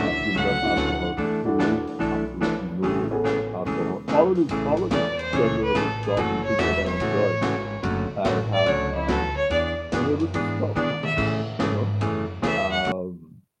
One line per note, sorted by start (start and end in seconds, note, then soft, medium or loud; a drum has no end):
0.00 0.17 D2 medium
0.00 0.32 C#4 medium
0.00 0.32 D4 medium
0.00 0.32 E4 medium
0.00 0.32 F#4 medium
0.00 0.39 E5 loud
0.21 kick soft
0.33 0.69 C#2 medium
0.33 0.57 D3 medium
0.33 0.57 F#3 medium
0.33 0.57 A3 medium
0.33 0.58 C#4 medium
0.33 0.57 F#4 medium
0.33 1.05 F#5 loud
0.33 open hi-hat soft
0.62 1.15 C#4 medium
0.62 1.15 D4 medium
0.62 1.15 E4 medium
0.62 1.16 F#4 medium
0.75 1.11 D2 medium
0.75 0.88 D3 medium
0.75 0.88 F#3 medium
0.75 0.88 A3 medium
0.75 0.89 C#4 medium
0.75 0.89 F#4 medium
0.75 snare medium
0.75 closed hi-hat medium
1.17 1.84 E2 medium
1.17 1.40 E3 medium
1.17 1.40 A3 medium
1.17 1.40 D4 medium
1.17 1.40 E4 medium
1.17 1.41 A4 medium
1.17 open hi-hat soft
1.45 1.98 A3 medium
1.45 1.98 D4 medium
1.45 1.98 E4 medium
1.45 1.98 F#4 medium
1.59 1.71 E3 medium
1.59 1.71 A3 medium
1.59 1.71 D4 medium
1.59 1.71 E4 medium
1.59 1.71 A4 medium
1.59 snare medium
1.59 closed hi-hat medium
1.87 open hi-hat soft
1.99 2.67 B1 medium
1.99 2.22 E3 medium
1.99 2.23 A3 medium
1.99 2.23 D4 medium
1.99 2.23 E4 medium
1.99 2.23 A4 medium
1.99 open hi-hat soft
2.41 2.53 E3 medium
2.41 2.54 A3 medium
2.41 2.54 D4 medium
2.41 2.54 E4 medium
2.41 2.54 A4 medium
2.41 snare medium
2.41 closed hi-hat medium
2.83 3.50 A1 medium
2.83 3.06 C#3 medium
2.83 3.06 E3 medium
2.83 3.06 A3 medium
2.83 3.06 C#4 medium
2.83 3.06 G#4 medium
2.83 open hi-hat soft
3.10 3.64 A3 medium
3.10 3.64 B3 medium
3.10 3.64 C#4 medium
3.10 3.64 G#4 medium
3.24 3.37 C#3 medium
3.24 3.37 E3 medium
3.24 3.37 A3 medium
3.24 3.37 C#4 medium
3.24 3.37 G#4 medium
3.24 snare medium
3.24 closed hi-hat medium
3.65 4.33 E1 medium
3.65 3.89 C#3 medium
3.65 3.89 E3 medium
3.65 3.90 A3 medium
3.65 3.90 C#4 medium
3.65 3.90 G#4 medium
3.65 open hi-hat soft
4.08 4.20 C#3 medium
4.08 4.21 E3 medium
4.08 4.21 A3 medium
4.08 4.21 C#4 medium
4.08 4.21 G#4 medium
4.08 snare medium
4.08 closed hi-hat soft
4.35 open hi-hat soft
4.49 4.90 A1 medium
4.49 4.73 C#3 medium
4.49 4.73 E3 soft
4.49 4.73 A3 medium
4.49 4.73 C#4 medium
4.49 4.73 G#4 medium
4.49 ride medium
4.77 ride medium
4.90 5.32 E2 medium
4.90 5.03 C#3 medium
4.90 5.04 E3 medium
4.90 5.04 A3 medium
4.90 5.04 C#4 medium
4.90 5.04 G#4 medium
4.90 5.18 D5 medium
4.90 snare medium
4.90 hi-hat pedal medium
4.90 ride medium
5.19 5.37 C5 medium
5.19 ride soft
5.33 5.73 C#2 medium
5.33 5.56 C#3 medium
5.33 5.56 E3 medium
5.33 5.56 A3 medium
5.33 5.56 C#4 medium
5.33 5.56 G#4 medium
5.33 5.62 C#5 medium
5.33 ride medium
5.63 5.78 B4 medium
5.75 6.15 A1 medium
5.75 5.87 C#3 medium
5.75 5.87 E3 medium
5.75 5.87 A3 medium
5.75 5.87 C#4 medium
5.75 5.87 G#4 medium
5.75 6.04 A4 medium
5.75 snare medium
5.75 hi-hat pedal medium
5.75 ride medium
6.03 6.19 G#4 medium
6.03 ride soft
6.16 6.57 F#1 medium
6.16 6.39 C#3 medium
6.16 6.40 E3 medium
6.16 6.40 A3 medium
6.16 6.40 C#4 medium
6.16 6.40 F#4 medium
6.16 6.43 A4 medium
6.16 ride medium
6.43 6.61 C#5 medium
6.58 6.99 E1 medium
6.58 6.70 C#3 medium
6.58 6.71 E3 medium
6.58 6.71 A3 medium
6.58 6.71 C#4 medium
6.58 6.71 F#4 medium
6.58 6.86 E5 loud
6.58 snare medium
6.58 hi-hat pedal medium
6.58 ride medium
6.86 7.80 C#5 loud
6.86 snare soft
6.86 ride soft
6.99 7.40 A1 medium
6.99 7.23 C#3 medium
6.99 7.23 E3 medium
6.99 7.23 A3 medium
6.99 7.23 C#4 medium
6.99 7.23 F#4 medium
6.99 ride medium
7.41 7.82 G#1 medium
7.41 7.54 C#3 medium
7.41 7.54 E3 medium
7.41 7.54 A3 medium
7.41 7.54 C#4 medium
7.41 7.54 F#4 medium
7.41 snare medium
7.41 hi-hat pedal medium
7.41 ride medium
7.82 8.09 F#1 medium
7.82 8.06 D3 medium
7.82 8.06 F#3 medium
7.82 8.06 A3 medium
7.82 8.06 C#4 medium
7.82 8.06 F#4 medium
7.82 ride medium
8.11 muted upright bass stroke soft
8.24 8.65 A1 medium
8.24 8.37 D3 medium
8.24 8.37 F#3 medium
8.24 8.37 A3 medium
8.24 8.38 C#4 medium
8.24 8.38 F#4 medium
8.24 snare medium
8.24 hi-hat pedal medium
8.24 ride medium
8.53 8.70 D5 medium
8.66 9.07 C#2 medium
8.66 8.89 D3 medium
8.66 8.89 F#3 medium
8.66 8.89 A3 medium
8.66 8.89 C#4 medium
8.66 8.90 F#4 medium
8.66 8.95 C#5 medium
8.66 ride medium
8.96 9.13 E4 medium
9.08 9.49 D2 medium
9.08 9.20 D3 medium
9.08 9.21 F#3 medium
9.08 9.21 A3 medium
9.08 9.21 C#4 medium
9.08 9.21 F#4 medium
9.08 9.36 A4 medium
9.08 snare medium
9.08 hi-hat pedal medium
9.08 ride medium
9.37 9.50 C#5 medium
9.50 9.91 E2 medium
9.50 9.73 E3 medium
9.50 9.73 B3 medium
9.50 9.73 D4 medium
9.50 9.74 G#4 medium
9.50 9.67 D5 medium
9.50 ride medium
9.92 10.33 F#2 medium
9.92 10.05 E3 medium
9.92 10.05 B3 medium
9.92 10.05 D4 medium
9.92 10.05 G#4 medium
9.92 snare medium
9.92 hi-hat pedal medium
9.92 ride medium
10.20 ride soft
10.34 10.74 G#2 medium
10.34 10.57 E3 medium
10.34 10.57 B3 medium
10.34 10.57 D4 medium
10.34 10.57 G#4 medium
10.34 ride medium
10.75 11.16 B2 medium
10.75 10.88 E3 medium
10.75 10.88 B3 medium
10.75 10.88 D4 medium
10.75 10.88 G#4 medium
10.75 11.04 D5 medium
10.75 hi-hat pedal medium
10.75 mid tom soft
10.90 mid tom medium
11.03 11.17 E5 medium
11.03 mid tom medium
11.16 11.58 A2 medium
11.16 11.40 C#3 medium
11.16 11.40 E3 medium
11.16 11.40 A3 medium
11.16 11.40 C#4 medium
11.16 11.40 G#4 medium
11.16 kick medium
11.16 crash medium
11.59 12.00 G#2 medium
11.59 11.71 C#3 medium
11.59 11.71 E3 medium
11.59 11.72 A3 medium
11.59 11.72 C#4 medium
11.59 11.72 G#4 medium
11.59 snare medium
11.59 hi-hat pedal medium
11.59 ride medium
12.01 12.42 F#2 medium
12.01 12.24 C#3 medium
12.01 12.24 E3 medium
12.01 12.24 A3 medium
12.01 12.24 C#4 medium
12.01 12.24 G#4 medium
12.01 ride medium
12.42 12.83 E2 medium
12.42 12.55 C#3 medium
12.42 12.55 E3 medium
12.42 12.55 A3 medium
12.42 12.55 C#4 medium
12.42 12.55 G#4 medium
12.42 12.70 E5 medium
12.42 snare medium
12.42 hi-hat pedal medium
12.42 ride medium
12.72 12.84 F#5 medium
12.85 12.92 D2 medium
12.85 12.92 D3 medium
12.85 12.92 F#3 medium
12.85 12.92 A3 medium
12.85 12.92 C#4 medium
12.85 12.92 F#4 medium
12.85 ride medium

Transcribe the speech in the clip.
have given up alcohol for two years absolutely no alcohol. All of this all of this pleasurable stuff and things that i enjoy i have um, been able to stop you know? Um,